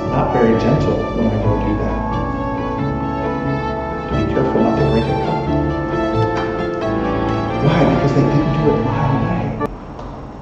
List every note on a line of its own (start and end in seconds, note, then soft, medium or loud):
0.00 1.40 F#3 soft
0.00 0.29 A3 soft
0.00 1.40 A3 soft
0.00 0.75 D4 soft
0.00 1.40 D4 soft
0.00 0.51 A4 soft
0.00 0.98 D5 soft
0.00 1.40 D5 soft
0.00 1.46 F#5 soft
0.00 1.40 A5 medium
0.07 0.62 F#1 medium
0.07 0.61 F#2 medium
0.07 1.46 F#2 soft
0.07 2.79 A3 soft
0.07 0.29 D4 medium
0.07 0.16 D5 medium
0.30 1.66 A3 soft
0.30 0.52 F#4 medium
0.30 0.53 F#5 medium
0.52 0.70 F#3 soft
0.52 0.70 A3 soft
0.52 0.70 A3 medium
0.52 0.70 D4 soft
0.52 0.74 E4 medium
0.52 1.21 A4 soft
0.52 0.75 E5 medium
0.74 1.30 F#1 medium
0.74 1.29 F#2 medium
0.74 1.39 D4 medium
0.74 1.46 D4 soft
0.74 1.44 D5 medium
0.99 1.46 D5 soft
1.20 1.37 F#3 soft
1.20 1.37 A3 soft
1.20 1.38 A3 medium
1.20 1.39 D4 medium
1.20 1.88 A4 soft
1.43 1.97 A1 medium
1.43 1.97 A2 medium
1.43 2.81 A2 medium
1.43 4.08 E3 medium
1.43 4.08 A3 medium
1.43 1.65 B3 medium
1.43 2.78 C#4 medium
1.43 1.66 B4 medium
1.43 2.80 C#5 soft
1.43 4.08 A5 medium
1.66 1.88 A3 medium
1.66 3.00 A3 soft
1.66 1.74 A4 soft
1.89 2.06 E3 medium
1.89 2.06 A3 medium
1.89 2.07 A3 medium
1.89 2.10 B3 medium
1.89 2.07 C#4 medium
1.89 2.56 A4 soft
1.89 1.98 B4 medium
2.12 2.65 E1 medium
2.12 2.65 E2 medium
2.12 5.49 C#4 soft
2.12 2.32 D4 medium
2.12 2.21 D5 medium
2.34 2.55 C#4 medium
2.34 5.49 C#5 soft
2.34 2.56 C#5 medium
2.56 2.73 E3 medium
2.56 2.73 A3 medium
2.56 2.78 B3 medium
2.56 2.73 C#4 medium
2.56 3.22 A4 soft
2.56 2.78 B4 medium
2.79 3.32 C#2 medium
2.79 3.32 C#3 medium
2.79 4.12 C#3 medium
2.79 3.00 A3 medium
2.79 4.10 A3 medium
2.79 4.10 E4 medium
2.79 5.19 A4 medium
2.79 2.87 A4 medium
3.01 4.34 A3 soft
3.01 3.22 C#4 medium
3.01 3.23 C#5 medium
3.24 3.40 E3 medium
3.24 3.40 A3 medium
3.24 3.45 B3 medium
3.24 3.90 A4 soft
3.24 3.46 B4 medium
3.46 3.99 C#2 medium
3.46 3.98 C#3 medium
3.46 4.09 A3 medium
3.46 5.49 E4 medium
3.46 4.11 A4 medium
3.69 5.49 E5 medium
3.90 4.06 E3 medium
3.90 4.06 A3 medium
3.90 4.07 A3 medium
3.90 4.55 A4 medium
4.12 4.66 C#2 medium
4.12 4.65 C#3 medium
4.12 5.49 C#3 medium
4.12 5.17 G3 medium
4.12 6.77 A3 medium
4.12 6.50 A3 medium
4.12 4.33 E4 medium
4.12 5.31 G4 medium
4.12 4.20 E5 medium
4.12 6.59 A5 medium
4.34 5.68 A3 soft
4.34 4.55 D4 medium
4.34 4.43 D5 medium
4.57 4.74 E3 medium
4.57 4.74 G3 medium
4.57 4.74 A3 medium
4.57 4.78 E4 medium
4.57 5.23 A4 medium
4.57 4.80 E5 medium
4.79 5.33 C#2 medium
4.79 5.33 C#3 medium
4.79 5.49 G4 medium
4.79 5.00 A4 loud
4.79 5.03 A5 medium
5.02 5.23 G4 medium
5.02 5.49 G5 medium
5.02 5.25 G5 medium
5.24 5.41 E3 medium
5.24 5.41 G3 medium
5.24 5.42 A3 medium
5.24 5.46 F4 medium
5.24 5.90 A4 soft
5.24 5.47 F5 medium
5.47 6.00 D2 medium
5.47 6.00 D3 medium
5.47 6.83 D3 medium
5.47 6.78 F3 medium
5.47 5.68 E4 medium
5.47 6.79 F4 medium
5.47 6.83 A4 medium
5.47 5.55 E5 medium
5.69 7.52 A3 soft
5.69 5.91 D4 medium
5.69 5.78 D5 medium
5.91 6.08 F3 medium
5.91 6.08 A3 medium
5.91 6.08 D4 medium
5.91 6.13 E4 medium
5.91 6.56 A4 medium
5.91 6.14 E5 medium
6.13 6.67 A1 medium
6.13 6.67 A2 medium
6.13 6.83 F4 medium
6.13 6.34 A4 medium
6.13 6.23 A5 medium
6.36 6.57 G4 medium
6.36 6.83 F5 medium
6.36 6.44 G5 medium
6.58 6.76 F3 medium
6.58 6.75 A3 medium
6.58 6.75 D4 medium
6.58 6.80 F4 medium
6.58 7.51 A4 medium
6.58 6.67 F5 medium
6.80 7.46 A1 medium
6.80 7.51 A2 medium
6.80 7.46 A2 medium
6.80 7.51 E3 medium
6.80 7.46 E3 medium
6.80 7.46 G3 medium
6.80 7.50 G3 medium
6.80 7.46 A3 medium
6.80 7.53 A3 medium
6.80 7.46 C#4 medium
6.80 7.49 C#4 medium
6.80 7.03 E4 medium
6.80 7.52 C#5 medium
6.80 6.90 E5 medium
6.80 7.49 G5 medium
7.04 7.52 G3 soft
7.04 7.26 D4 medium
7.04 7.12 D5 medium
7.27 7.48 E4 medium
7.27 7.52 E4 soft
7.27 7.52 C#5 soft
7.27 7.50 E5 medium
7.49 8.18 A#1 medium
7.49 8.21 A#2 medium
7.49 8.19 A#2 medium
7.49 8.19 D3 medium
7.49 8.19 F3 medium
7.49 8.20 F3 medium
7.49 8.22 A#3 medium
7.49 8.19 D4 medium
7.49 8.91 D4 medium
7.49 7.93 G4 medium
7.49 8.93 D5 medium
7.49 8.19 F5 medium
7.49 7.95 G5 medium
7.73 8.21 F3 soft
7.96 8.92 D4 soft
7.96 8.18 F4 medium
7.96 8.65 D5 soft
7.96 8.20 F5 medium
8.19 9.37 A1 medium
8.19 8.88 A2 soft
8.19 9.37 A2 medium
8.19 8.89 D3 medium
8.19 9.34 E3 soft
8.19 9.35 E3 medium
8.19 8.89 A3 medium
8.19 8.86 A3 medium
8.19 8.89 D4 soft
8.19 8.86 E4 medium
8.19 8.87 E4 soft
8.19 8.88 E5 medium
8.19 9.34 A5 medium
8.43 9.11 A3 soft
8.66 9.35 E4 soft
8.66 8.92 D5 soft
8.89 9.61 A2 soft
8.89 9.40 E3 soft
8.89 9.38 A3 soft
8.89 9.39 C#4 soft
8.89 9.11 C#4 medium
8.89 9.36 C#4 soft
8.89 9.38 E4 soft
8.89 9.37 C#5 soft
9.12 9.66 A3 soft
9.12 9.24 A3 medium
9.36 9.47 C#4 medium
9.36 9.61 E4 soft
9.36 9.61 C#5 soft
9.59 9.66 D2 medium
9.59 9.66 D3 medium
9.59 9.66 D4 medium
9.59 9.66 A4 medium
9.59 9.66 D5 medium